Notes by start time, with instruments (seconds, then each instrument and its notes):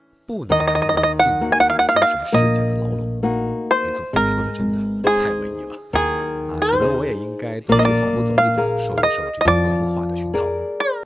0.50 upright bass D#2, nylon-string guitar D#3, five-string banjo D#5
0.60 five-string banjo D#5
0.67 five-string banjo D#5
0.75 five-string banjo D#5
0.82 five-string banjo D#5
0.89 five-string banjo D#5
0.95 upright bass D#2, five-string banjo D#5
1.03 five-string banjo D#5
1.19 five-string banjo F#5
1.41 nylon-string guitar A#3 D#4 F#4
1.52 five-string banjo G#5
1.60 five-string banjo F#5
1.70 five-string banjo F5
1.79 five-string banjo F#5
1.89 five-string banjo F5
1.96 five-string banjo D#5
2.02 five-string banjo F5
2.32 upright bass A#1, nylon-string guitar A#3, five-string banjo D#5
3.23 nylon-string guitar A#3 D#4 F#4
3.71 five-string banjo C5
4.13 upright bass G#1, nylon-string guitar G#3, five-string banjo A#4
4.59 upright bass G#1
5.04 nylon-string guitar D#4 G#4 C5, five-string banjo G#4
5.93 upright bass D#2, nylon-string guitar D#3, five-string banjo G#4
6.62 five-string banjo C5
6.81 nylon-string guitar D#4 G#4 C5
7.69 upright bass A#1, nylon-string guitar A#3, five-string banjo D5
7.79 five-string banjo D#5
7.85 five-string banjo D5
8.13 upright bass A#1
8.38 five-string banjo F5
8.57 nylon-string guitar G#4 A#4 F5
8.98 five-string banjo F5
9.03 five-string banjo D#5
9.41 five-string banjo D#5
9.45 upright bass F2, nylon-string guitar F3, five-string banjo D5
10.34 nylon-string guitar G#4 A#4 D5
10.80 five-string banjo A#4